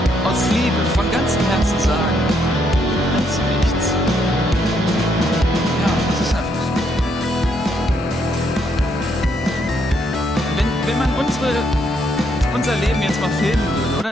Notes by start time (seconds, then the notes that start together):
Already playing: F#3 B3 D#4
0.04 B1 B2 D#3 F#3 B3 D#4, kick, crash
0.08 F#4
0.28 B1 D#4 D#5
0.39 F#3 F#4
0.49 D#2 D#3 F#3 B3 D#4 F#4, snare, crash
0.71 F#3 B3 D#4
0.84 E3 E4
0.93 E1 E3 G#3 B3 E4, kick, crash
1.17 E1 G#3 B3 E4 G#4
1.38 E1 E3 G#3 B3 E4, snare, crash
1.61 E1 G#3 B3 E4, kick
1.83 E1 E3 G#3 B3 E4, kick, crash
2.06 E1 F#3 F#4
2.27 E1 E3 G#3 B3 E4, snare, crash
2.50 D2 G#3 B3 D4 E4 D5
2.72 F#1 F#3 A3 D4 F#4, kick, crash
2.96 F#1 A3 D4 F#4
3.16 F#1 F#3 A3 D4 F#4, snare, crash
3.39 C#2 A3 D4 F#4
3.61 F#1 F#3 A3 D4 F#4 A4, kick, crash
3.74 F#3 F#4
3.85 F#1
4.06 B1 F#3 A3 D4 F#4, snare, crash
4.29 E3 A3 D4 E4 F#4
4.52 A1 A2 E3 A3 C#4 E4, kick, snare
4.64 snare
4.75 A1 F#3 A3 C#4 E4 F#4
4.86 snare
4.96 A1 A2 E3 A3 C#4 E4, snare
5.18 D#2 E3 A3 C#4 E4, snare
5.31 snare
5.41 E1 E3 G#3 B3 E4, kick
5.54 snare
5.64 E1, snare
5.85 E1 E3 G#3 B3 E4, snare
5.98 snare
6.07 D2 G#3 B3 E4, snare
6.20 snare
6.30 E1 E2 E3 G#3 B3 E4, kick, open hi-hat
6.53 E1 E3 G#3 B3 E4, open hi-hat
6.76 E1 E3 G#3 B3 E4 F#4 B4, snare, open hi-hat
6.98 E1 E3 G#3 B3 E4 D5, kick, open hi-hat
7.20 E1 E3 G#3 B3 E4 B4, open hi-hat
7.43 E3 G#3 B3 E4 G#4, kick, open hi-hat
7.65 E1 E3 G#3 B3 E4, snare, open hi-hat
7.88 E1 E3 G3 C4 E4, kick, open hi-hat
8.11 E1 E3 G3 C4 E4, open hi-hat
8.33 E3 G3 C4 E4, open hi-hat
8.55 E1 E3 G3 C4 E4 G4, snare, open hi-hat
8.78 D2 E3 G3 C4 E4, kick, open hi-hat
9.00 E1 E3 G3 C4 E4, open hi-hat
9.23 E1 E3 G3 C4 E4 B5, kick, open hi-hat
9.46 E1 E3 G3 C4 E4, snare, open hi-hat
9.69 C2 D3 E3 G3 C4 E4 A#5, open hi-hat
9.91 D2 D3 A3 D4 F#4 A5, kick, open hi-hat
10.13 D2 D3 A3 D4 F#4 E5, open hi-hat
10.36 D2 D3 A3 D4 F#4 D5, snare, open hi-hat
10.58 D2 D3 A3 D4 F#4 A4 B4, kick, open hi-hat
10.81 D2 D3 A3 D4 F#4 A4, open hi-hat
11.03 D3 A3 D4 F#4 A4, kick, open hi-hat
11.26 D2 D3 A3 D4 F#4, snare, open hi-hat
11.49 D2 D3 A3 D4 F#4, open hi-hat
11.72 D2 D3 A3 D4 F#4, kick, open hi-hat
11.94 D3 A3 D4 F#4, open hi-hat
12.17 D2 D3 A3 D4 F#4, snare, open hi-hat
12.40 B2 D3 A3 D4 F#4 A4, kick, open hi-hat
12.62 D2 D3 A3 D4 F#4 D6, open hi-hat
12.85 D2 D3 A3 D4 F#4 A4, kick, open hi-hat
12.94 D6
13.07 D2 D3 A3 D4 F#4 B5, snare, open hi-hat
13.24 A5
13.30 D#2 D3 A3 D4 F#4, open hi-hat
13.39 B5
13.53 E1 E2 B2 E3 G#3 B3 E4 G5, kick, open hi-hat
13.68 E5
13.76 E1 E2 B2 E3 G#3 B3 E4, open hi-hat
13.84 D5
13.98 E1 E2 B2 E3 G#3 B3 E4 E5, snare, open hi-hat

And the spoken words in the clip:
aus Liebe von ganzem Herzen sagen, du kannst nichts. Ja, es ist einfach so. Wenn, wenn man unsere, unser Leben jetzt mal filmen würde oder